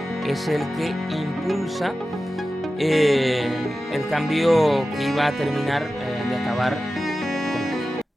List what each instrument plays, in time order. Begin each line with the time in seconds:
Already playing: string quartet C#3 A#3 F#4, felt piano F#3 A#3 C#4 F#4 A#4, cello F#3
0.09 felt piano A#3
0.22 synth arpeggio sound C#5
0.35 felt piano F#3
0.48 synth arpeggio sound G#4
0.60 felt piano A#3, synth arpeggio sound G#4
0.85 felt piano F#3, synth arpeggio sound G#5
1.11 felt piano A#3, synth arpeggio sound D#4
1.36 felt piano C#4, synth arpeggio sound D#4
1.49 synth arpeggio sound G#4
1.62 felt piano F#4
1.75 synth arpeggio sound C#5
1.87 felt piano A#4
2.00 synth arpeggio sound G#4
2.12 felt piano F#3, synth arpeggio sound G#4
2.38 felt piano F#4, synth arpeggio sound G#5
2.63 felt piano F#3, synth arpeggio sound D#4
2.88 string quartet D#3 B3 G#4, felt piano G#3, cello C#4
3.02 synth arpeggio sound G#4
3.14 cello B3, felt piano B3, synth arpeggio sound G#4
3.40 felt piano D#4, synth arpeggio sound G#5
3.65 cello A#3, synth arpeggio sound D#4, felt piano G#4
3.90 cello G#3, synth arpeggio sound D#4, felt piano B4
4.03 synth arpeggio sound G#4
4.16 felt piano B3
4.29 synth arpeggio sound C#5
4.42 felt piano G#3
4.54 synth arpeggio sound G#4, mid tom
4.67 felt piano B3, synth arpeggio sound G#4
4.92 felt piano G#3, cello C#4, string quartet F#4, synth arpeggio sound G#5
5.17 felt piano B3, cello B3, synth arpeggio sound D#4
5.43 synth arpeggio sound D#4, felt piano D#4
5.56 synth arpeggio sound G#4
5.68 cello A#3, felt piano G#4, mid tom
5.82 synth arpeggio sound C#5
5.94 cello G#3, felt piano B4
6.07 synth arpeggio sound G#4
6.19 felt piano B3, synth arpeggio sound G#4
6.45 felt piano G#3, synth arpeggio sound G#5
6.58 mid tom
6.70 felt piano B3, synth arpeggio sound D#4
6.96 felt piano F#3, string quartet A#3, cello D#4, synth arpeggio sound D#4
7.09 synth arpeggio sound G#4
7.21 felt piano A#3, cello C#4
7.34 synth arpeggio sound C#5
7.47 felt piano D#4
7.60 synth arpeggio sound G#4
7.72 cello B3, felt piano F#4, synth arpeggio sound G#4
7.98 cello A#3, felt piano A#4, synth arpeggio sound G#5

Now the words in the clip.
es el que impulsa eh, el cambio que iba a terminar de acabar con la liga.